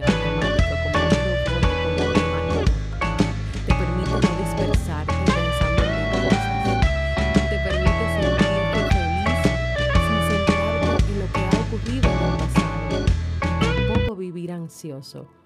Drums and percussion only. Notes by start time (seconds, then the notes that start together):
0.07 snare, ride
0.41 snare, ride
0.59 kick, ride
0.94 snare, ride
1.10 snare, ride
1.46 snare, ride
1.63 kick, ride
1.98 snare, ride
2.15 snare, ride
2.50 snare, ride
2.66 kick, ride
3.02 snare, ride
3.19 snare, ride
3.53 snare, ride
3.70 kick, ride
4.06 snare, ride
4.22 snare, ride
4.57 snare, ride
4.74 kick, ride
5.10 snare, ride
5.26 snare, ride
5.61 kick, snare, ride
5.78 kick, ride
6.13 snare, ride
6.30 snare, ride
6.65 snare, ride
6.82 kick, snare, ride
7.18 snare, ride
7.34 snare, ride
7.70 snare, ride
7.87 kick, ride
8.22 snare, ride
8.39 snare, ride
8.75 snare, ride
8.91 kick, snare, ride
9.26 snare, ride
9.44 snare, ride
9.78 snare, ride
9.95 kick, ride
10.30 snare, ride
10.47 snare, ride
10.83 snare, ride
10.99 kick, ride
11.35 snare, ride
11.51 snare, ride
11.86 snare, ride
12.03 kick, ride
12.39 snare, ride
12.56 snare, ride
12.90 snare, ride
13.07 kick, snare, ride
13.43 snare, ride
13.62 snare
13.77 mid tom
13.95 floor tom